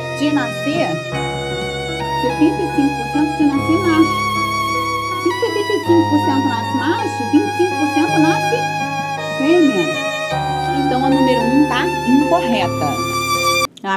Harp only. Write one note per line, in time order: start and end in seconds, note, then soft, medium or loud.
0.00 0.37 F2 soft
0.00 1.18 C3 soft
0.00 0.73 F4 soft
0.00 0.34 G4 soft
0.00 1.18 A#4 soft
0.35 1.18 G4 soft
0.74 1.18 F4 soft
1.12 5.02 C#2 soft
1.50 2.68 F#4 soft
1.88 3.12 E4 soft
2.26 4.73 B4 soft
2.69 3.95 F#4 soft
3.13 4.34 E4 soft
3.56 5.84 G#2 soft
3.96 5.10 F#4 soft
4.35 5.48 E4 soft
4.74 5.91 B4 soft
5.11 6.22 F#4 soft
5.49 5.91 E4 soft
5.86 9.76 G#2 soft
6.23 7.34 F#4 soft
6.61 7.70 C#4 soft
6.99 9.16 A#4 soft
7.35 8.42 F#4 soft
7.71 8.79 C#4 soft
8.07 10.36 D#3 soft
8.43 9.54 F#4 soft
8.80 9.93 C#4 soft
9.17 10.35 A#4 soft
9.56 10.36 F#4 soft
9.94 10.36 C#4 soft
10.31 13.65 D2 soft
10.68 11.76 F4 soft
11.03 12.20 C4 soft
11.39 13.65 G4 soft
11.77 12.96 F4 soft
12.21 13.34 C4 soft
12.60 13.65 A2 soft
12.98 13.65 F4 soft
13.35 13.65 C4 soft